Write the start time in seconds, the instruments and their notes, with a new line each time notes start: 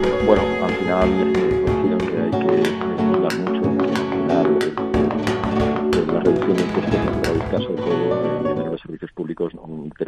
Already playing: nylon-string guitar F#2, violin G#4
0.04 nylon-string guitar B4, muted nylon-string guitar stroke, cajon slap
0.12 nylon-string guitar C#5
0.20 nylon-string guitar F#3 A3 C#4 F#4 G#4, cajon bass
0.36 nylon-string guitar F#2 C#3 F#3 A3 C#4 G#4 B4, cajon bass, cajon slap
0.52 nylon-string guitar F#3 A3 C#4 F#4 G#4
0.69 nylon-string guitar A4, muted nylon-string guitar stroke, cajon slap
0.85 nylon-string guitar F#3 A3 C#4 G#4
1.01 nylon-string guitar F#2 C#3 F#3 A3 C#4 G#4, cajon bass, cajon slap
1.18 nylon-string guitar F#3 A3 C#4 G#4
1.34 muted nylon-string guitar stroke, cajon slap
1.50 nylon-string guitar F#3 A3 C#4 G#4, cajon bass
1.67 nylon-string guitar F#2 C#3 F#3 A3 C#4 G#4, cajon bass
1.84 nylon-string guitar F#3 A3 C#4 G#4
2.00 muted nylon-string guitar stroke, cajon slap
2.15 nylon-string guitar F#3 A3 C#4 G#4 C#5
2.32 nylon-string guitar F#2 C#3 F#3 A3 C#4 F#4, muted nylon-string guitar stroke
2.48 nylon-string guitar C#3 F#3 A3 C#4 F#4
2.52 nylon-string guitar C#3 A3 C#4 F#4
2.56 nylon-string guitar F#3 A3 C#4 F#4
2.61 nylon-string guitar C#3 F#3 A3 C#4 F#4, muted nylon-string guitar stroke
2.65 nylon-string guitar F#2 C#3 F#3 A3 C#4 F#4, clap
2.80 nylon-string guitar F#3 A3 C#4 F#4
2.97 nylon-string guitar F#2 C#3 F#3 A3 C#4 F#4
3.14 nylon-string guitar F#3 A3 C#4 F#4
3.30 muted nylon-string guitar stroke, clap
3.47 nylon-string guitar F#3 A3 C#4 F#4, clap
3.63 nylon-string guitar F#2 C#3 E3 A3 C#4 F#4, muted nylon-string guitar stroke
3.78 nylon-string guitar C#3 E3 A3 C#4 F#4
3.83 nylon-string guitar A3 C#4 F#4
3.87 nylon-string guitar C#3 E3 A3 C#4 F#4
3.91 nylon-string guitar C#3 E3 A3 C#4 F#4, muted nylon-string guitar stroke
3.96 nylon-string guitar F#2 C#3 E3 A3 C#4 F#4, clap
4.11 nylon-string guitar E3 A3 C#4 F#4
4.28 nylon-string guitar F#2 C#3 E3 A3 C#4 F#4
4.44 nylon-string guitar E3 A3 C#4 F#4
4.61 muted nylon-string guitar stroke, clap
4.77 nylon-string guitar E3 A3 C#4 F#4, clap
4.93 nylon-string guitar F#2 D3 F#3 A3 D4 F#4, muted nylon-string guitar stroke, cajon bass
5.10 nylon-string guitar D3 F#3 A3 D4 F#4
5.18 nylon-string guitar A2 D3 A3 D4 F#4
5.22 nylon-string guitar A2 D3 A3 D4 F#4
5.27 nylon-string guitar F#2 A2 D3 A3 D4 F#4, muted nylon-string guitar stroke, cajon slap, clap
5.43 nylon-string guitar D3 F#3 A3 D4 F#4, cajon bass, clap
5.47 nylon-string guitar D3 F#3 D4 F#4
5.51 nylon-string guitar D3 A3 D4 F#4
5.55 nylon-string guitar F#2 F#3 A3 D4 F#4
5.60 nylon-string guitar A2 D3 F#3 A3 D4 F#4, cajon bass
5.76 nylon-string guitar D3 F#3 A3 D4 F#4
5.92 muted nylon-string guitar stroke, cajon bass, cajon slap, clap
6.08 nylon-string guitar D3 F#3 A3 D4 F#4, cajon slap
6.25 nylon-string guitar F#2 B2 E3 B3 E4 G#4, muted nylon-string guitar stroke, cajon slap
6.36 cajon slap
6.42 nylon-string guitar E3 G#3 B3 E4 G#4
6.49 nylon-string guitar B2 E3 G#3 B3 E4
6.54 nylon-string guitar B2 E3 G#3 B3 E4, muted nylon-string guitar stroke
6.58 nylon-string guitar F#2 B2 E3 G#3 B3 E4, clap
6.69 cajon slap
6.74 nylon-string guitar B2 E3 B3 E4 G#4, clap
6.78 nylon-string guitar B2 E3 B3 G#4
6.83 nylon-string guitar B2 E4 G#4
6.87 nylon-string guitar E3 B3 E4 G#4
6.91 nylon-string guitar F#2 B2 E3 G#3 B3 E4 G#4, cajon bass
7.02 cajon bass
7.07 nylon-string guitar E3 G#3 B3 E4 G#4
7.13 cajon bass
7.24 nylon-string guitar F#4, muted nylon-string guitar stroke, cajon bass, clap
7.35 cajon bass
7.40 nylon-string guitar E3 G#3 B3 E4 G#4, clap
7.46 cajon bass
7.57 nylon-string guitar B2 B4, muted nylon-string guitar stroke
7.77 nylon-string guitar F#3 B3 D4 F#4 B4
7.81 nylon-string guitar F#3 B3 D4 F#4
7.85 nylon-string guitar F#3 B3 D4 F#4
7.90 nylon-string guitar B2 F#3 B3 D4 F#4 C#5
8.11 nylon-string guitar D5
8.22 nylon-string guitar B2 F#3 B3 D4 F#4
8.39 nylon-string guitar B3 D4 F#4
8.45 nylon-string guitar C#5
8.56 nylon-string guitar B4, muted nylon-string guitar stroke